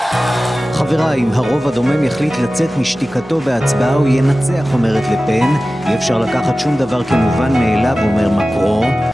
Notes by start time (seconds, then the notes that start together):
0.11 B1 B2 B4 D#5
0.34 F#4
0.56 B3 A#4 C#5
0.78 F#4
0.99 B3 G#4 B4
1.20 G#3
1.43 F#4 B4 D#5
1.65 B3
1.86 F#3 A#4 C#5
2.09 F#4
2.30 B3 B4 D#5
2.51 F#4
2.74 B3
2.94 G#3
3.17 F#4
3.39 B3
3.60 C#2 C#3 B4 D#5
3.82 F#4
4.05 E4
4.26 F#4
4.49 E4
4.71 B3
4.95 F#4 D#5 F#5
5.18 E4
5.40 F#3 G#5 B5
5.64 F#4
5.85 E4 E5 G#5
6.06 F#4
6.27 E4 D#5 F#5
6.47 B3
6.68 F#4
6.89 E4
7.09 E1 E2 E5 G#5
7.32 C#4
7.54 E4 D#5 F#5
7.75 C#4
7.96 B3 C#5 E5
8.18 E4
8.39 C#4 E5 G#5
8.60 E4
8.81 B2 D#5 F#5
9.02 C#4